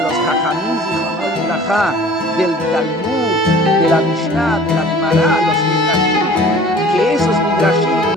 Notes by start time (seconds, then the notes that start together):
Already playing: F5
0.09 B3 D4 F4 B4 B5
0.31 E4 G5
0.51 E2 E4 A5
0.92 A3 C4 E4 A4
1.21 D4 F5
1.35 G#3 B3 E4 G#4 E5
1.75 A2 E4 A5
2.20 A3 C4 E4 A4
2.60 A3 C4 E4 A4 B4
2.81 A4
3.01 A2 A4
3.45 E3 G3 A3 C4 E4
3.66 G4
3.85 E3 G3 A3 E4
3.89 C4 E4
4.07 E4
4.27 E2 D4
4.47 E4
4.67 E3 G#3 B3 D4 E4
5.10 E3 G#3 B3 D4 E4 B4
5.30 G#4
5.51 D#3 A4
5.93 F#3 A3 B3 D#4 F#4
6.14 G#4
6.21 F#4
6.25 G#4
6.35 F#3 A3 B3 D#4 E4 F#4
6.56 F#4
6.77 E2 G#4
6.98 B4
7.18 E3 G#3 B3 E4 G#4
7.59 E3 G#3 B3 E4 G#4 B4
7.82 E4 G#4
8.03 A2 E4 A4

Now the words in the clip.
los hajamim y del Talmud, de la Mishnah, de la Gemara, los midrashim, que esos midrashim